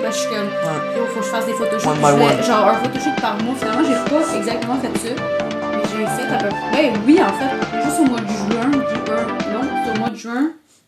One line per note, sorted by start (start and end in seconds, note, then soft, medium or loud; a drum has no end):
0.00 1.81 G3 medium
0.00 1.80 C4 medium
0.06 1.82 D3 medium
0.06 1.82 G4 medium
0.06 0.50 D5 loud
0.51 0.97 D5 medium
0.95 1.61 C5 medium
1.62 1.83 D5 medium
1.84 1.93 E1 loud
1.84 10.08 D3 medium
1.84 5.36 G3 medium
1.84 2.02 B3 medium
1.84 5.36 B3 medium
1.84 2.02 D4 medium
1.84 2.02 E4 medium
1.84 5.36 E4 medium
1.84 2.02 G4 medium
1.84 2.26 D5 medium
1.84 kick loud
1.84 crash loud
1.95 mid tom loud
2.06 2.15 E1 loud
2.06 closed hi-hat medium
2.17 2.29 B3 medium
2.17 2.29 D4 medium
2.17 2.29 E4 medium
2.17 2.29 G4 medium
2.28 2.37 E1 loud
2.28 2.49 E5 medium
2.28 snare loud
2.28 closed hi-hat medium
2.40 2.87 B3 medium
2.40 2.87 D4 medium
2.40 2.87 E4 medium
2.40 2.87 A4 medium
2.51 2.60 E1 loud
2.51 2.92 G5 loud
2.51 closed hi-hat medium
2.73 2.82 E1 loud
2.73 closed hi-hat medium
2.84 mid tom medium
2.95 3.04 E1 loud
2.95 3.37 G5 loud
2.95 kick medium
2.95 closed hi-hat medium
3.06 3.15 E1 loud
3.17 3.26 E1 loud
3.17 snare loud
3.17 closed hi-hat medium
3.39 3.48 F1 medium
3.39 closed hi-hat medium
3.39 mid tom medium
3.62 3.71 E1 loud
3.62 3.80 B3 medium
3.62 3.80 D4 medium
3.62 3.80 E4 medium
3.62 3.80 A4 medium
3.62 3.83 E5 loud
3.62 kick loud
3.62 closed hi-hat medium
3.73 mid tom loud
3.84 3.93 E1 loud
3.84 4.05 E5 loud
3.84 closed hi-hat medium
3.84 cowbell medium
3.95 4.07 B3 medium
3.95 4.07 D4 medium
3.95 4.07 E4 medium
3.95 4.07 G4 medium
4.06 4.15 E1 loud
4.06 4.69 E5 loud
4.06 snare loud
4.06 closed hi-hat medium
4.17 4.65 B3 medium
4.17 4.65 D4 medium
4.17 4.65 E4 medium
4.17 4.65 G4 medium
4.29 4.37 E1 loud
4.29 closed hi-hat medium
4.51 4.60 E1 loud
4.51 kick loud
4.51 closed hi-hat medium
4.62 mid tom medium
4.73 4.82 E1 loud
4.73 closed hi-hat medium
4.84 4.93 E1 loud
4.95 5.04 E1 loud
4.95 snare loud
4.95 closed hi-hat medium
5.06 mid tom medium
5.17 5.26 C2 loud
5.17 5.38 D5 medium
5.17 closed hi-hat medium
5.17 mid tom medium
5.40 5.48 D2 loud
5.40 8.92 F3 medium
5.40 5.57 A3 medium
5.40 8.92 A3 medium
5.40 5.57 D4 medium
5.40 5.57 F4 medium
5.40 8.92 F4 medium
5.40 5.57 A4 medium
5.40 5.86 D5 loud
5.40 kick loud
5.40 closed hi-hat medium
5.51 mid tom loud
5.62 5.71 D2 loud
5.62 closed hi-hat medium
5.73 5.85 A3 medium
5.73 5.85 D4 medium
5.73 5.85 F4 medium
5.73 5.85 A4 medium
5.84 5.93 D2 loud
5.84 6.08 E5 loud
5.84 snare loud
5.84 closed hi-hat medium
5.95 6.43 A3 medium
5.95 6.43 D4 medium
5.95 6.43 F4 medium
5.95 6.43 A4 medium
6.06 6.15 D2 loud
6.06 6.52 G5 loud
6.06 closed hi-hat medium
6.29 6.37 D2 loud
6.29 closed hi-hat medium
6.40 mid tom medium
6.51 6.60 D2 loud
6.51 6.95 A5 loud
6.51 kick medium
6.51 closed hi-hat medium
6.62 6.71 D2 loud
6.73 6.82 D2 loud
6.73 snare loud
6.73 closed hi-hat medium
6.95 7.04 C2 medium
6.95 closed hi-hat medium
6.95 mid tom medium
6.95 cowbell medium
7.17 7.26 D2 loud
7.17 7.35 A3 medium
7.17 7.35 D4 medium
7.17 7.35 F4 medium
7.17 7.35 A4 medium
7.17 7.41 A5 loud
7.17 kick loud
7.17 closed hi-hat medium
7.29 mid tom loud
7.39 7.49 D2 medium
7.39 7.63 G5 loud
7.39 closed hi-hat medium
7.51 7.63 A3 medium
7.51 7.63 D4 medium
7.51 7.63 F4 medium
7.51 7.63 A4 medium
7.62 7.71 D2 loud
7.62 8.29 F5 medium
7.62 snare loud
7.62 closed hi-hat medium
7.73 8.20 A3 medium
7.73 8.20 D4 medium
7.73 8.20 F4 medium
7.73 8.20 A4 medium
7.84 7.93 D2 loud
7.84 closed hi-hat medium
8.06 8.15 D2 loud
8.06 kick loud
8.06 closed hi-hat medium
8.18 mid tom medium
8.29 8.37 D2 loud
8.29 closed hi-hat medium
8.40 8.48 D2 loud
8.51 8.60 D2 loud
8.51 snare loud
8.51 closed hi-hat medium
8.62 mid tom medium
8.73 8.82 D2 medium
8.73 8.94 D5 medium
8.73 closed hi-hat medium
8.73 mid tom loud
8.95 9.04 E1 loud
8.95 10.08 G3 medium
8.95 10.08 B3 medium
8.95 9.13 B3 medium
8.95 9.13 D4 medium
8.95 9.13 E4 medium
8.95 10.08 E4 medium
8.95 9.13 G4 medium
8.95 9.37 D5 medium
8.95 kick loud
8.95 closed hi-hat medium
9.06 mid tom loud
9.17 9.26 E1 loud
9.17 closed hi-hat medium
9.28 9.40 B3 medium
9.28 9.40 D4 medium
9.28 9.40 E4 medium
9.28 9.40 G4 medium
9.40 9.48 E1 loud
9.40 9.63 E5 loud
9.40 snare loud
9.40 closed hi-hat medium
9.51 9.98 B3 medium
9.51 9.98 D4 medium
9.51 9.98 E4 medium
9.51 9.98 G4 medium
9.62 9.71 E1 loud
9.62 10.06 G5 loud
9.62 closed hi-hat medium
9.84 9.93 E1 loud
9.84 closed hi-hat medium
9.95 mid tom medium